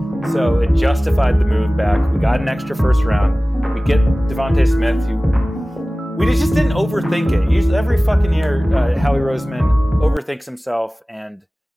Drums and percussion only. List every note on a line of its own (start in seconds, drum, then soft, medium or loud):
0.03 open hi-hat medium
0.24 clap loud
0.24 closed hi-hat medium
0.45 kick loud
0.45 closed hi-hat medium
0.67 kick loud
0.67 closed hi-hat soft
0.77 closed hi-hat medium
0.88 closed hi-hat soft
0.98 closed hi-hat medium
1.09 kick loud
1.09 closed hi-hat medium
1.30 kick medium
1.30 closed hi-hat medium
1.52 closed hi-hat medium
1.84 kick loud
1.94 clap loud
1.94 closed hi-hat medium
2.15 kick loud
2.37 closed hi-hat medium
2.58 closed hi-hat medium
2.79 kick loud
2.79 closed hi-hat medium
3.01 closed hi-hat medium
3.08 kick medium
3.08 closed hi-hat medium
3.15 closed hi-hat soft
3.22 closed hi-hat medium
3.43 open hi-hat medium
3.64 clap loud
3.64 closed hi-hat medium
3.86 kick loud
3.86 closed hi-hat medium
4.07 kick loud
4.07 closed hi-hat soft
4.18 closed hi-hat medium
4.28 closed hi-hat soft
4.39 closed hi-hat medium
4.50 kick loud
4.50 closed hi-hat medium
4.71 closed hi-hat medium
4.92 closed hi-hat medium
5.24 kick loud
5.35 clap loud
5.35 closed hi-hat medium
5.77 closed hi-hat medium
5.88 closed hi-hat soft
5.98 open hi-hat medium
6.20 kick loud
6.20 closed hi-hat medium
6.41 closed hi-hat medium
6.48 kick medium
6.48 closed hi-hat soft
6.55 closed hi-hat soft
6.62 closed hi-hat medium
6.84 open hi-hat medium
7.05 clap loud
7.05 closed hi-hat medium
7.26 kick loud
7.26 closed hi-hat medium
7.47 kick medium
7.47 closed hi-hat soft
7.58 closed hi-hat medium
7.69 closed hi-hat soft
7.79 closed hi-hat medium
7.90 kick loud
7.90 closed hi-hat medium
8.11 kick loud
8.11 closed hi-hat medium
8.32 closed hi-hat medium
8.64 kick loud
8.75 clap loud
8.75 closed hi-hat medium
8.96 kick loud
9.17 closed hi-hat medium
9.39 closed hi-hat medium
9.60 kick loud
9.60 closed hi-hat medium
9.81 closed hi-hat medium
9.88 kick loud
9.88 closed hi-hat soft
9.96 closed hi-hat soft
10.03 closed hi-hat medium